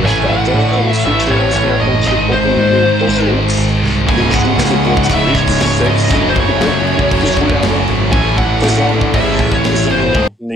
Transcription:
Already playing: A3 C#5
0.03 A1 A2 E3 A3 C#4 E4 G#5
0.29 A1 F#5
0.54 A2
0.86 E5
1.04 A1 A2 E3 A3 E5
1.30 A1 C#5
1.54 A1 C#5
1.80 F#1 D#5
2.04 G#1 G#2 D#3 G#3 C4 D#4 C5 D#5
2.08 G#3
2.32 G#1 C5
2.57 G#2
3.07 G#1 G#2 D#3 G#3
3.32 G#1
3.57 G#1
3.82 C2
4.07 C#1 C#2 G#2 C#3 G#3 C#4 E4 C#5 G#5, kick, crash
4.34 C#1 F#5, kick, crash
4.58 C#2, snare, crash
4.85 crash
4.97 kick
5.09 C#1 C#2 G#2 C#3, kick, crash
5.14 E5
5.35 C#1 C#5, kick, crash
5.48 kick
5.60 C#1 C#5, snare, crash
5.86 C#1 D#5, crash
6.10 F#1 F#2 C#3 F#3 A3 C#4 F#4 D#5, kick, crash
6.29 C5
6.36 F#1 C#5, kick, crash
6.61 F#2, snare, crash
6.87 crash
6.99 kick
7.11 F#1 F#2 C#3 F#3, kick, crash
7.37 F#1, kick, crash
7.50 kick
7.62 F#1, snare, crash
7.88 G#1, crash
8.12 A1 A2 E3 A3 C#4 E4 A4 G#5, kick, crash
8.38 A1 F#5, kick, crash
8.63 A2, snare, crash
8.89 crash
9.01 kick
9.13 A1 A2 E3 A3 E5, kick, crash
9.39 A1, kick, crash
9.52 C#5, kick
9.64 A1, snare, crash
9.90 G1 C5, crash
10.14 G#1 G#2 D#3 G#3 C4 D#4 G#4 C5, kick, crash

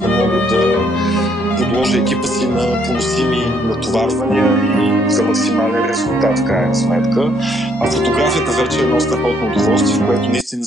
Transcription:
Already playing: D#2 A#2 G3 A#3 G4 C#5
0.08 A#3 D#5
0.21 C#5
0.30 C#5 D#5
0.52 G4
0.73 F2 G#3 C5
0.96 G#3
1.17 G#4 C5
1.40 G#4
1.51 F5
1.61 C3 D#5
1.74 F5
1.83 G#3 D#5
1.96 C#5
2.05 C5
2.29 G#4
2.40 C#5
2.49 D#2 G3 F5
2.73 A#3
2.95 F3 G4 D#5
3.19 D#4
3.41 A#2 D#3
3.64 A#3
3.76 C4
3.86 A#3 G4
3.99 C4
4.09 D#4
4.22 C#4
4.29 G#2 C4 D#4 G#4 D#5
4.44 C#4
4.74 G#2 C4 D#4 G#4 C5
4.98 C#5
5.20 C4 D#5
5.41 D#4
5.63 F4 C5
5.97 D#4
6.05 C#2 C#4 F4 A#4 C#5
6.29 C4
6.50 C#2 A#3 C#4 F4 A#4
7.40 F5
7.62 F5
7.81 D#2 C#4 D#4 G4
7.95 F4
8.28 G4 D#5
8.49 F4
8.69 D#2 C#4 D#4 G4
9.14 G4 A#4
9.48 F4
9.56 G#2 C4 D#4 G#4 C5
9.81 C#4
10.00 G#2 C4 D#4 G#4 F5

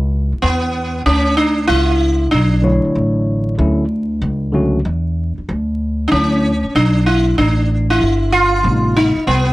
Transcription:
Already playing: C#2
0.32 muted upright bass stroke
0.42 E2 B3
1.06 D2 C#4
1.37 D4
1.67 C#2 E4
2.31 B1 D4
2.62 D3 F#3 A3 E4 C#5
2.85 muted upright bass stroke
2.95 A1
3.58 D2 D3 F#3 A3 C#4 E4
4.22 C#2
4.53 D3 F#3 A3 C#4 F#4
4.85 E2
5.38 muted upright bass stroke
5.49 D2
6.08 D3 F#3 A3 C#4 D4
6.12 D2 C#4 E4
6.64 muted upright bass stroke
6.75 B1 D4
7.06 E4
7.38 A1 D4
7.90 E4
8.01 G1
8.32 F4
8.63 A1 C3 G3 A3 B3 D4
8.72 D#4
8.96 D#4
9.16 muted upright bass stroke
9.27 C2 B3

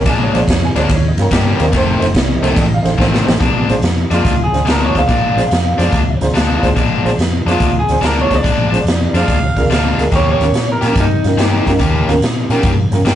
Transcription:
0.05 A#1 A#2 F3 G#3 D4 G#5, kick, snare, ride
0.23 C#5
0.33 A#1 F4 G#4 C5 D5, snare, ride
0.37 C#5
0.47 F2 C#5, kick, snare, ride
0.65 G#5
0.74 D2 A#2 F3 G#3 D4 F4 G#4 C5 D5, snare, ride
0.79 C#5
0.89 D#2, kick, snare, ride
0.94 C#5
1.08 D#5
1.17 G2 F4 G4 A#4 C#5, snare, ride
1.22 A#5
1.31 G2 D#3 A#3 C#4 G4, kick, snare, ride
1.37 D#5
1.51 C#5
1.59 D#2 F4 G4 A#4 C5, snare, ride
1.64 D#5
1.72 F1 F2 D#3 A3 C4, kick, snare, ride
1.77 C5
1.99 F1 D#4 G4 A4 C5, ride
2.04 snare
2.14 C2, kick, snare, ride
2.41 C2 F2 D#3 A3 C4 D#4 G4 A4 C5, ride
2.45 snare
2.56 A1 D5, kick, snare, ride
2.60 D#5
2.74 F5
2.83 A1 D#4 G4 A4 C5, ride
2.87 snare
2.98 A1 F2 D#3 A3 C4 C5 D#5, kick, snare
3.14 snare
3.25 A1 D#4 G4 A4 C5, snare
3.39 A#1 A#2 F3 G#3 D4, kick, snare, closed hi-hat
3.68 A#1 D4 F4 G#4 C5, snare, closed hi-hat
3.82 F2, snare, closed hi-hat
4.10 F2 A#2 F3 G#3 D4 F4 G#4 D5, snare, closed hi-hat
4.25 D2, kick, snare, closed hi-hat
4.44 G#4
4.52 D2 D4 F4 G#4 C5, snare, closed hi-hat
4.65 D2 A#2 F3 G#3 D4, snare, closed hi-hat
4.71 A#4
4.84 C#5
4.95 D2 D4 F4 G#4 C5, kick, snare, closed hi-hat
4.99 F5
5.08 A#1 A#2 F3 G#3 D4, kick, snare, closed hi-hat
5.35 A#1 D4 F4 G#4 C5, closed hi-hat
5.40 snare
5.51 F2, snare, closed hi-hat
5.77 F2 A#2 F3 G#3 D4 F4 G#4 C5, closed hi-hat
5.81 snare
5.92 D2, kick, closed hi-hat
6.21 D2 D4 F4 G#4 C5 A#5, snare, closed hi-hat
6.34 D2 A#2 F3 G#3 D4 F5, snare, closed hi-hat
6.62 D2 D4 F4 G#4 C5, kick, snare, closed hi-hat
6.76 A#1 A#2 F3 G#3 D4, kick, closed hi-hat
7.03 A#1 D4 F4 G#4 C5, closed hi-hat
7.08 snare
7.18 F2, snare, closed hi-hat
7.45 F2 A#2 F3 G#3 D4 F4 G#4 C5, closed hi-hat
7.50 F4, snare
7.60 D2, kick, closed hi-hat
7.79 G#4
7.88 D2 D4 F4 G#4 C5, snare, closed hi-hat
8.01 D2 A#2 F3 G#3 D4, snare, closed hi-hat
8.06 A#4
8.21 C#5
8.30 D2 D4 F4 G#4 C5, kick, snare, closed hi-hat
8.35 D5
8.43 A#1 A#2 F3 G#3 D4, kick, closed hi-hat
8.71 A#1 D4 F4 G#4 C5, closed hi-hat
8.75 snare
8.83 F2, closed hi-hat
8.88 snare
9.13 F2 A#2 F3 G#3 D4 F4 G#4 C5 F5, snare, closed hi-hat
9.28 D2, kick, closed hi-hat
9.56 D2 D4 F4 G#4 A#4, kick, snare, closed hi-hat
9.69 D2 A#2 F3 G#3 D4 F5, snare, closed hi-hat
9.97 D2 D4 F4 G#4 A#4, snare, closed hi-hat
10.11 D#2 D#3 A#3 C#4 G4, kick, snare, closed hi-hat
10.15 C#5
10.31 C#5
10.40 D#2 C#4 F4 G4 A#4, snare, closed hi-hat
10.52 A#2, snare, closed hi-hat
10.72 A#4
10.81 A#2 D#3 A#3 C#4 F4 G4 A#4, snare, closed hi-hat
10.95 G2, kick, closed hi-hat
11.00 D#4
11.24 G2 C#4 F4 G4 A#4, snare, closed hi-hat
11.37 G2 D#3 A#3 C#4 G4, snare, closed hi-hat
11.65 G2 C#4 F4 G4 A#4, kick, snare, closed hi-hat
11.79 D#2 D#3 A#3 C#4 G4, kick, closed hi-hat
12.08 D#2 C#4 F4 G4 A#4, snare, closed hi-hat
12.21 A#2, snare, closed hi-hat
12.49 A#2 D#3 A#3 C#4 F4 G4 A#4, snare, closed hi-hat
12.63 G2, kick, closed hi-hat
12.91 G2 C#4 F4 G4 A#4, snare, closed hi-hat
13.05 G2 D#3 A#3 C#4 G4, snare, closed hi-hat

